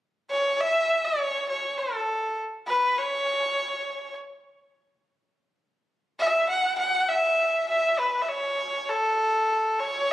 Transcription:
0.31 0.62 C#5 medium
0.60 1.07 E5 medium
1.05 1.49 C#5 medium
1.49 1.80 C#5 medium
1.78 2.39 A4 medium
2.68 2.99 B4 medium
2.98 4.16 C#5 medium
6.20 6.48 E5 medium
6.49 6.77 F#5 medium
6.78 7.10 F#5 medium
7.09 7.68 E5 medium
7.69 8.00 E5 medium
7.99 8.23 B4 medium
8.22 8.30 E5 soft
8.29 8.91 C#5 medium
8.90 9.81 A4 medium
9.80 10.13 C#5 medium

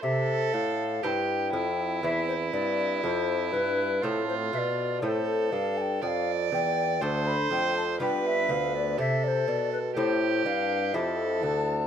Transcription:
0.02 0.49 C3 medium
0.02 0.50 C3 medium
0.02 1.04 A4 loud
0.02 0.55 E5 loud
0.53 0.99 A2 medium
0.53 1.02 A2 medium
0.53 1.05 F5 medium
1.03 1.52 G2 medium
1.03 1.49 G2 medium
1.03 1.99 C4 soft
1.03 2.00 E4 medium
1.03 1.52 G4 medium
1.03 1.08 A5 medium
1.07 2.03 G5 loud
1.52 2.02 F2 medium
1.52 1.99 F2 medium
1.52 4.04 E4 medium
2.03 2.52 E2 medium
2.03 2.49 E2 medium
2.03 2.99 C4 soft
2.03 3.00 E4 soft
2.03 2.28 E5 loud
2.28 2.34 C5 medium
2.53 3.02 G2 medium
2.53 2.99 G2 medium
2.53 3.02 D5 medium
3.03 3.55 F2 medium
3.03 3.49 F2 medium
3.03 3.54 C5 loud
3.53 4.03 G2 medium
3.53 4.00 G2 medium
3.53 4.05 B4 medium
4.02 4.49 A2 medium
4.02 4.52 A2 medium
4.02 4.49 A3 medium
4.02 4.49 C4 soft
4.02 5.02 F4 medium
4.02 4.28 A4 medium
4.02 4.99 A4 medium
4.29 4.35 C5 medium
4.53 4.98 B2 medium
4.53 5.02 B2 medium
4.53 4.59 E5 medium
4.58 5.04 D5 medium
5.02 5.48 A2 medium
5.02 5.51 A2 medium
5.02 5.48 A3 medium
5.02 5.48 C4 soft
5.02 6.03 A4 medium
5.02 5.98 A4 soft
5.02 5.53 C5 medium
5.52 6.01 G2 medium
5.52 5.98 G2 medium
5.52 5.79 F5 loud
5.78 6.02 G5 medium
5.78 5.82 A5 medium
6.02 6.51 F2 medium
6.02 6.48 F2 medium
6.02 7.03 D5 medium
6.02 6.08 G5 medium
6.07 6.31 F5 loud
6.52 6.98 E2 medium
6.52 7.03 E2 medium
6.52 7.04 G5 loud
7.01 7.36 D2 medium
7.01 7.47 D2 medium
7.01 7.96 A3 medium
7.01 7.96 D4 soft
7.01 7.97 A4 medium
7.01 8.00 C5 medium
7.01 7.29 A5 medium
7.27 7.51 B5 loud
7.51 7.96 F2 medium
7.51 7.99 F2 medium
7.51 7.76 G5 medium
7.77 7.83 A5 loud
8.00 8.45 G2 medium
8.00 8.51 G2 medium
8.00 8.94 B3 soft
8.00 8.95 F4 soft
8.00 8.95 G4 soft
8.00 9.00 B4 medium
8.00 8.28 G5 medium
8.27 8.53 E5 loud
8.49 8.94 D2 medium
8.49 9.00 D2 medium
8.49 8.76 F5 medium
8.75 8.99 D5 loud
8.98 9.43 C3 medium
8.98 9.47 C3 medium
8.98 9.95 A4 medium
8.98 9.25 E5 loud
9.24 9.29 D5 medium
9.28 9.50 C5 medium
9.48 9.98 B2 medium
9.48 9.93 B2 medium
9.48 9.72 D5 loud
9.73 9.79 B4 medium
9.96 10.41 A2 medium
9.96 10.44 A2 medium
9.96 10.90 C4 medium
9.96 10.90 E4 medium
9.96 10.96 G4 medium
9.96 10.91 G4 medium
9.96 10.48 C5 loud
10.45 10.96 G2 medium
10.45 10.90 G2 medium
10.45 10.96 F5 loud
10.94 11.39 F2 medium
10.94 11.45 F2 medium
10.94 11.86 C4 soft
10.94 11.86 E4 medium
10.94 11.86 G4 medium
10.94 11.86 A4 medium
10.94 11.45 E5 medium
11.43 11.86 D2 medium
11.43 11.86 A5 loud

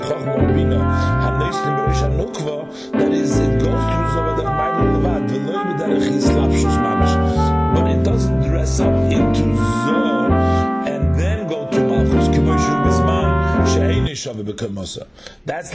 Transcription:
0.00 0.42 G4 medium
0.00 0.23 A4 medium
0.00 0.42 C5 medium
0.00 0.22 D5 medium
0.26 0.61 A4 medium
0.26 0.61 E5 medium
0.37 1.14 F1 medium
0.37 1.46 A3 medium
0.37 1.47 C4 medium
0.37 1.48 D4 medium
0.42 0.49 F#4 medium
0.48 1.52 G4 medium
0.79 1.47 F4 medium
1.14 1.44 C2 medium
1.52 2.06 G4 medium
1.87 2.17 C2 medium
2.93 3.24 A3 medium
2.93 3.24 C4 medium
2.93 3.25 D4 medium
2.99 3.26 G4 loud
3.30 4.61 A1 medium
3.30 4.39 A3 medium
3.30 4.40 C4 medium
3.30 4.41 E4 medium
3.35 4.42 G4 medium
3.72 4.40 E4 medium
4.45 4.99 G4 medium
4.78 5.11 A#1 medium
4.78 5.69 G#3 medium
4.78 5.70 C4 medium
4.78 5.71 D4 medium
4.83 5.72 G4 medium
5.55 5.87 G#4 medium
5.86 6.16 G#3 medium
5.86 6.17 C4 medium
5.86 6.18 D4 medium
5.91 6.19 G4 medium
6.22 6.81 G3 medium
6.22 6.82 A#3 medium
6.22 6.83 D4 medium
6.26 6.75 D#2 medium
6.26 6.84 F4 medium
6.65 7.33 G4 medium
6.97 7.30 E2 loud
6.97 7.70 G3 medium
6.97 7.72 A#3 medium
6.97 7.73 C#4 medium
7.02 7.73 F#5 medium
7.36 7.66 D#2 medium
7.36 7.92 A4 medium
7.71 8.11 F2 medium
7.71 8.62 G3 medium
7.71 8.63 A3 medium
7.71 8.64 C4 medium
7.77 8.65 E4 medium
8.10 8.40 C2 medium
8.46 8.77 C2 medium
8.78 9.09 G3 medium
8.78 9.10 A3 medium
8.78 9.10 C4 medium
8.83 9.13 F#1 medium
8.83 9.11 E4 medium
9.14 9.73 A3 medium
9.14 9.74 A#3 medium
9.14 9.75 D4 medium
9.19 9.68 G1 medium
9.19 9.76 F4 medium
9.57 10.25 F4 medium
9.88 10.26 A3 medium
9.88 10.27 A#3 medium
9.88 10.28 D4 medium
9.93 10.29 F4 medium
10.26 10.59 F2 medium
10.26 11.45 G3 medium
10.26 11.46 A3 medium
10.26 11.47 C4 medium
10.30 11.48 E4 medium
10.30 10.84 G4 medium
11.02 11.32 E2 loud
11.71 12.02 G3 medium
11.71 12.02 A3 medium
11.71 12.03 C4 medium
11.76 12.04 G4 loud
11.97 12.09 D2 medium
12.11 12.61 D#2 loud
12.11 12.68 G3 medium
12.11 12.69 A#3 medium
12.11 12.70 D4 medium
12.16 12.71 F4 loud
12.49 13.17 F#4 medium
12.81 13.15 E2 loud
12.81 12.85 F#3 medium
12.81 13.57 A#3 medium
12.81 13.58 C#4 medium
12.87 13.59 F#3 medium
12.87 13.59 G3 medium
13.22 13.52 D#2 medium
13.22 13.76 F4 medium
13.54 13.96 F2 loud
13.54 14.07 A3 medium
13.54 14.07 C4 medium
13.54 14.07 E4 medium
13.59 13.66 F#4 medium
13.66 14.07 G4 medium
13.95 14.07 C2 medium

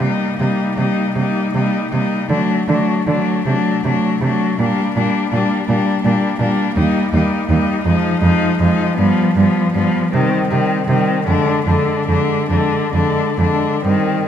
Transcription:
0.00 0.08 C3 soft
0.00 0.39 G3 soft
0.00 0.37 A#3 soft
0.00 0.39 D#4 soft
0.38 0.48 C3 soft
0.38 0.78 G3 soft
0.38 0.77 A#3 soft
0.38 0.76 D#4 soft
0.77 0.86 C3 soft
0.77 1.17 G3 soft
0.77 1.15 A#3 soft
0.77 1.15 D#4 soft
1.15 1.23 C3 soft
1.15 1.54 G3 soft
1.15 1.54 A#3 soft
1.15 1.54 D#4 soft
1.55 1.63 C3 soft
1.55 1.92 G3 soft
1.55 1.92 A#3 soft
1.55 1.92 D#4 soft
1.92 2.01 C3 soft
1.92 2.30 G3 soft
1.92 2.30 A#3 soft
1.92 2.29 D#4 soft
2.30 2.38 D3 soft
2.30 2.69 F#3 soft
2.30 2.67 A3 soft
2.30 2.68 D4 soft
2.68 2.76 D3 soft
2.68 3.08 F#3 soft
2.68 3.06 A3 soft
2.68 3.07 D4 soft
3.07 3.15 D3 soft
3.07 3.47 F#3 soft
3.07 3.46 A3 soft
3.07 3.46 D4 soft
3.46 3.54 C3 soft
3.46 3.86 F#3 soft
3.46 3.84 A3 soft
3.46 3.85 D4 soft
3.84 3.92 C3 soft
3.84 4.23 F#3 soft
3.84 4.22 A3 soft
3.84 4.22 D4 soft
4.21 4.29 C3 soft
4.21 4.57 A3 soft
4.21 4.59 D4 soft
4.25 4.60 F#3 soft
4.58 4.67 A#2 soft
4.58 4.96 G3 soft
4.58 4.95 A#3 soft
4.58 4.95 D4 soft
4.96 5.04 A#2 soft
4.96 5.32 G3 soft
4.96 5.31 A#3 soft
4.96 5.31 D4 soft
5.31 5.41 A#2 soft
5.31 5.68 G3 soft
5.31 5.68 A#3 soft
5.31 5.67 D4 soft
5.68 5.77 A#2 soft
5.68 6.04 G3 soft
5.68 6.03 A#3 soft
5.68 6.03 D4 soft
6.04 6.13 A#2 soft
6.04 6.40 G3 soft
6.04 6.39 A#3 soft
6.04 6.39 D4 soft
6.39 6.48 A#2 soft
6.39 6.77 G3 soft
6.39 6.76 A#3 soft
6.39 6.75 D4 soft
6.76 6.85 D#2 soft
6.76 7.14 G3 soft
6.76 7.13 A#3 soft
6.76 7.13 D#4 soft
7.13 7.21 D#2 soft
7.13 7.50 G3 soft
7.13 7.49 A#3 soft
7.13 7.49 D#4 soft
7.49 7.58 D#2 soft
7.49 7.86 G3 soft
7.49 7.85 A#3 soft
7.49 7.86 D#4 soft
7.85 7.93 F2 soft
7.85 8.23 F3 soft
7.85 8.21 G#3 soft
7.85 8.22 D#4 soft
8.21 8.30 F2 soft
8.21 8.59 F3 soft
8.21 8.58 G#3 soft
8.21 8.59 D#4 soft
8.59 8.68 F2 soft
8.59 8.98 F3 soft
8.59 8.97 G#3 soft
8.59 8.96 D#4 soft
8.97 9.06 G2 soft
8.97 9.37 F3 soft
8.97 9.35 G3 soft
8.97 9.35 B3 soft
9.35 9.44 G2 soft
9.35 9.75 F3 soft
9.35 9.73 G3 soft
9.35 9.74 B3 soft
9.74 9.83 G2 soft
9.74 10.12 F3 soft
9.74 10.12 G3 soft
9.74 10.12 B3 soft
10.13 10.22 C3 soft
10.13 10.49 D#3 soft
10.13 10.49 G3 soft
10.13 10.50 C4 soft
10.49 10.59 C3 soft
10.49 10.87 D#3 soft
10.49 10.87 G3 soft
10.49 10.88 C4 soft
10.88 10.96 C3 soft
10.88 11.27 D#3 soft
10.88 11.27 G3 soft
10.88 11.26 C4 soft
11.26 11.35 F2 soft
11.26 11.67 D3 soft
11.26 11.66 G#3 soft
11.26 11.65 D4 soft
11.65 11.75 F2 soft
11.65 12.08 D3 soft
11.65 12.07 G#3 soft
11.65 12.07 D4 soft
12.08 12.16 F2 soft
12.08 12.50 D3 soft
12.08 12.50 G#3 soft
12.08 12.49 D4 soft
12.50 12.58 F2 soft
12.50 12.93 D3 soft
12.50 12.93 G#3 soft
12.50 12.93 D4 soft
12.94 13.02 F2 soft
12.94 13.38 D3 soft
12.94 13.37 G#3 soft
12.94 13.38 D4 soft
13.38 13.46 F2 soft
13.38 13.84 D3 soft
13.38 13.84 G#3 soft
13.38 13.85 D4 soft
13.85 13.93 G2 soft
13.85 14.27 D#3 soft
13.85 14.27 G3 soft
13.85 14.27 C4 soft

